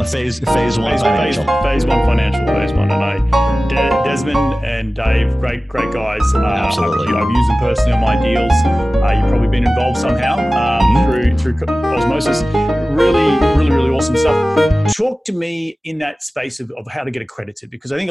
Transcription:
<<
  \new Staff \with { instrumentName = "Grand piano" } { \time 4/4 \key ees \major \tempo 4 = 209 d''4 r8 <bes' ees'' g'' bes''>4. <g' d'' ees'' ges'' g''>8 <aes' d'' f'' aes''>8~ | <aes' d'' f'' aes''>4 <c'' f'' aes'' c'''>4 r8 <ais' f'' g'' ais''>4. | \key c \minor <f' f''>8 <g' d'' ees'' g''>4. <bes' ees'' g'' bes''>4 r8 <des'' aes'' bes'' des'''>8~ | <des'' aes'' bes'' des'''>4 <bes' des'' f'' bes''>8 <c'' f'' g'' c'''>4. <des'' g'' bes'' des'''>8. r16 |
r1 | des'''4. ees'''8 e'''8 g''8 bes''8 d'''8 | ees'''8 d'''8 c'''8 bes''8 aes''8 c''8 ees''8 g''8 | aes''8 c''8 f''8 aes''8 g''8 bes'8 des''8 g''8~ |
g''8 r4 fis''8 g''8 bes'8 <d'' ees''>8 g''8 | f''8 aes''8 g''8 bes''8 aes''4 r4 | \key ees \major r8 <ees' ees'' ees'''>4 <bes bes' bes''>4 <ees ees' ees''>4 <aes aes' aes''>8 | <ees ees' ees''>4 <c' c'' c'''>4 <aes aes' aes''>8 <ees ees' ees''>4 <bes bes' bes''>8~ |
<bes bes' bes''>8 <ees' ees'' ees'''>4 <bes bes' bes''>4 <ees ees' ees''>4 <aes aes' aes''>8 | }
  \new Staff \with { instrumentName = "Grand piano" } { \clef bass \time 4/4 \key ees \major r4. <d f g>4. r4 | <f aes c'>8 r4. <dis f b>4. r8 | \key c \minor r8 <d ees bes>2.~ <d ees bes>8 | <des aes c'>4. r8 <des f g c'>8 r4. |
r4. <g bes c'>4. r4 | <f bes des'>8 r4. <aes bes e'>2 | r8 <g aes ees'>8 r2. | <des aes c'>2 <f g des'>2 |
<g bes c' d'>4. r4 <g bes c' d'>8 r4 | <f aes c'>4. r8 <d aes c'>4. r8 | \key ees \major r1 | r1 |
r1 | }
  \new Staff \with { instrumentName = "Alto saxophone" } { \time 4/4 \key ees \major r1 | r1 | \key c \minor r1 | r1 |
r1 | r1 | r1 | r1 |
r1 | r1 | \key ees \major r4 g'8 f'8 ees'8 f'8 r4 | r4 bes'8 aes'8 g'8 aes'8 r4 |
r4 bes'8 aes'8 g'8 bes'8 r4 | }
  \new Staff \with { instrumentName = "Upright bass" } { \clef bass \time 4/4 \key ees \major ees,4. bes,,4. d,4~ | d,4. g,,4. c,4~ | \key c \minor c,4. g,4. bes,,4~ | bes,,4. ees,4. aes,,4~ |
aes,,4. c,4. g,,4~ | g,,4. c,4 e,8 f,4~ | f,4. c,4. bes,,4~ | bes,,4. ees,4 bes,,8 aes,,4~ |
aes,,4. ees,4. d,4~ | d,4. bes,,4 d,8 ees,4~ | \key ees \major ees,4. bes,,4. aes,,4~ | aes,,4. ees,4 d,8 ees,4~ |
ees,4. g,4. aes,4 | }
>>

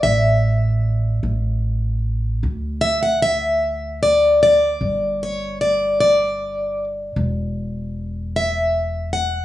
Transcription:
<<
  \new Staff \with { instrumentName = "Steel-string acoustic guitar" } { \time 6/8 \key d \major \tempo 4. = 51 e''2~ e''8 r8 | r8 e''16 fis''16 e''4 d''8 d''8~ | d''8 cis''8 d''8 d''4 r8 | r4. e''4 fis''8 | }
  \new Staff \with { instrumentName = "Upright bass" } { \clef bass \time 6/8 \key d \major a,,4. a,,4. | d,2. | g,,2. | e,,2. | }
>>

